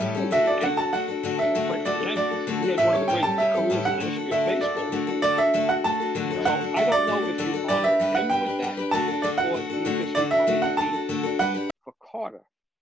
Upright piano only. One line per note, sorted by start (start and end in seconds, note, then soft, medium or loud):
0.00 0.13 E5 medium
0.32 0.48 E5 loud
0.47 0.63 D5 medium
0.63 0.79 F#5 medium
0.77 0.93 A5 loud
0.93 1.40 F#5 medium
1.39 1.87 E5 medium
1.85 2.15 D5 medium
2.17 2.59 D5 medium
2.78 2.92 E5 loud
2.93 3.09 C#5 medium
3.08 3.24 G5 medium
3.23 3.39 A5 loud
3.38 3.86 E5 medium
3.85 4.33 F#5 loud
4.32 4.63 E5 medium
4.61 5.05 D5 medium
5.22 5.39 D5 loud
5.38 5.70 E5 loud
5.69 5.74 F#5 loud
5.84 6.48 A5 loud
6.45 6.78 F#5 loud
6.77 6.93 E5 medium
6.92 7.50 D5 loud
7.68 7.83 D5 loud
7.84 8.13 E5 medium
8.15 8.30 F#5 loud
8.30 8.94 G5 loud
8.91 9.24 A5 loud
9.22 9.27 D5 medium
9.38 9.96 F#5 loud
10.15 10.20 D5 loud
10.31 10.60 E5 loud
10.62 10.78 F#5 medium
10.77 11.41 A5 loud
11.39 11.71 F#5 loud